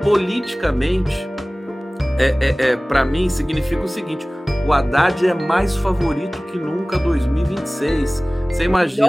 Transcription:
Already playing: vibraphone D5
0.00 grand piano G2 G3 F4 A#4, cajon bass
0.13 grand piano G2 G3 F4 A#4, cajon slap
0.43 vibraphone A#4, cajon slap
0.63 sub bass G1
0.76 cajon slap
1.05 grand piano G2 G3 F4 A#4, vibraphone D5, cajon bass
1.38 cajon slap
1.67 grand piano G2 G3 F4 A#4, cajon slap
2.00 sub bass C2, grand piano C3 A#3 D#4 D5, vibraphone D5, cajon bass
2.30 cajon slap
2.50 cajon bass
2.61 grand piano C3 A#3 D#4 D5, cajon slap
2.92 sub bass F1, grand piano F3 C4 D#4 A4, vibraphone A4, cajon slap
3.24 cajon slap
3.53 sub bass F1, vibraphone C5, cajon bass
3.73 grand piano F3 C4 D#4 A4
4.47 sub bass G1, grand piano G2 G3 F4 A#4, tonewheel organ G3 F4 A#4 D5, vibraphone D5, cajon bass
4.78 cajon slap
4.95 grand piano G2 G3 F4 A#4, cajon bass
5.08 grand piano G2 G3 F4 A#4, cajon slap
5.39 vibraphone A#4, cajon slap
5.58 sub bass G1
5.71 cajon slap
6.00 grand piano G2 G3 F4 A#4, vibraphone D5, cajon bass
6.33 cajon slap
6.62 grand piano G2 G3 F4 A#4, cajon slap
6.92 sub bass C2, tonewheel organ C3 A#3 D#4, grand piano C3 A#3 D#4, vibraphone D5, cajon bass
6.96 grand piano D5
7.25 cajon slap
7.45 cajon bass
7.56 grand piano C3 A#3 D#4 D5, cajon slap
7.87 sub bass F1, grand piano F3 C4 D#4 A4, tonewheel organ F3 C4 A4, vibraphone A4, cajon slap
8.19 cajon slap
8.49 vibraphone C5, cajon slap
8.68 grand piano F3 C4 D#4 A4

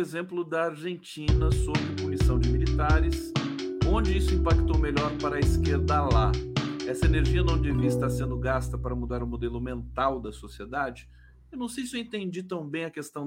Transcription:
1.28 upright bass B1, marimba F#4, kick, closed hi-hat
1.51 upright bass F#2, kick, closed hi-hat
1.74 marimba D4, snare, closed hi-hat
1.97 marimba F#4, closed hi-hat
2.20 upright bass B1, marimba E4, kick, closed hi-hat
2.43 marimba F#4, closed hi-hat
2.66 marimba D4, closed hi-hat
2.89 upright bass C#2, marimba E4, kick, closed hi-hat
3.13 closed hi-hat
3.35 marimba C#4, snare, closed hi-hat
3.58 marimba F#4, closed hi-hat
3.81 upright bass C#2, marimba E4, kick, closed hi-hat
4.04 marimba F#4, closed hi-hat
4.28 marimba E4, closed hi-hat
4.50 upright bass E2, marimba E4, kick, closed hi-hat
4.73 upright bass B1, kick, closed hi-hat
4.96 marimba D4, snare, closed hi-hat
5.19 marimba F#4, closed hi-hat
5.42 upright bass E2, marimba E4, kick, closed hi-hat
5.65 marimba F#4, closed hi-hat
5.88 marimba D4, closed hi-hat
6.11 upright bass B1, marimba F#4, kick, closed hi-hat
6.34 closed hi-hat
6.57 marimba D4, snare, closed hi-hat
6.80 marimba F#4, closed hi-hat
7.02 upright bass B1, marimba E4, kick, closed hi-hat
7.24 marimba F#4, closed hi-hat
7.48 marimba D4, closed hi-hat
7.70 upright bass B1, marimba B3
7.75 marimba D4
7.79 marimba F#4 B4

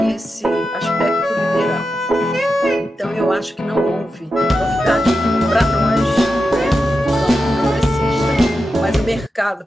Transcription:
0.25 muted clean electric guitar stroke
0.44 upright piano B3 E4 G#4 B4
0.50 harmonica B4
0.63 muted clean electric guitar stroke
0.81 clean electric guitar E3 G#3 B3 E4
0.87 harmonica E5
0.99 upright piano B3 E4 G#4 B4
1.19 muted clean electric guitar stroke
1.24 harmonica C#5
1.37 clean electric guitar E3 G#3 B3 E4
1.54 upright piano B3 E4 G#4 C#5
1.60 harmonica B4
1.65 clean electric guitar E3 G#3 B3 E4
1.93 muted clean electric guitar stroke
2.09 upright piano B3 E4 G#4 B4, harmonica B4
2.20 clean electric guitar E3 G#3 B3 E4
2.33 harmonica C#5
2.49 muted clean electric guitar stroke
2.62 upright piano B3 E4 G#4 C#5
2.85 muted clean electric guitar stroke
3.03 clean electric guitar E3 G#3 B3 E4
3.19 upright piano B3 E4 G#4 C#5
3.40 muted clean electric guitar stroke
3.59 clean electric guitar E3 G#3 B3 E4
3.75 upright piano B3 E4 G#4 B4
3.86 clean electric guitar E3 G#3 B3 E4
4.13 muted clean electric guitar stroke
4.31 upright piano B3 E4 G#4 C#5
4.36 harmonica E5
4.41 clean electric guitar E3 G#3 B3 E4
4.50 fingered electric bass A1, kick, closed hi-hat
4.56 harmonica F#5
4.70 muted clean electric guitar stroke
4.80 harmonica D#5
4.86 fingered electric bass A1, upright piano C#4 E4 A4 C#5, closed hi-hat
4.92 harmonica E5
5.05 fingered electric bass E2, muted clean electric guitar stroke, snare, closed hi-hat
5.23 clean electric guitar A2 A3 C#4 E4
5.40 fingered electric bass E2, upright piano C#4 E4 A4 C#5, closed hi-hat
5.48 harmonica E5
5.60 fingered electric bass C#2, muted clean electric guitar stroke, kick, snare, closed hi-hat
5.78 clean electric guitar A2 A3 C#4 E4
5.95 fingered electric bass C#2, upright piano C#4 E4 A4 C#5, closed hi-hat
6.01 harmonica C#5
6.05 clean electric guitar A2 A3 C#4 E4
6.15 fingered electric bass A1, snare, closed hi-hat
6.34 muted clean electric guitar stroke
6.51 fingered electric bass A1, upright piano C#4 E4 A4 B4, closed hi-hat
6.57 harmonica C#5
6.62 clean electric guitar A2 A3 C#4 E4
6.71 fingered electric bass C#2, kick, closed hi-hat
6.90 muted clean electric guitar stroke
7.05 fingered electric bass C#2, upright piano C#4 E4 A4 C#5, closed hi-hat
7.12 harmonica A4
7.26 muted clean electric guitar stroke, snare, closed hi-hat
7.44 clean electric guitar A2 A3 C#4 E4
7.61 fingered electric bass C#2, upright piano C#4 E4 A4 C#5, closed hi-hat
7.66 harmonica A4
7.83 fingered electric bass C#2, muted clean electric guitar stroke, kick, closed hi-hat
8.01 clean electric guitar A2 A3 C#4 E4
8.17 fingered electric bass C#2, upright piano C#4 E4 A4 C#5, snare, closed hi-hat
8.28 clean electric guitar A2 A3 C#4 E4
8.36 fingered electric bass E2, harmonica G#4, kick, snare, closed hi-hat
8.57 muted clean electric guitar stroke
8.73 fingered electric bass E2, upright piano C#4 E4 A4 C#5, closed hi-hat
8.86 clean electric guitar A2 A3 C#4 E4
8.94 fingered electric bass A1, kick, closed hi-hat
9.14 muted clean electric guitar stroke

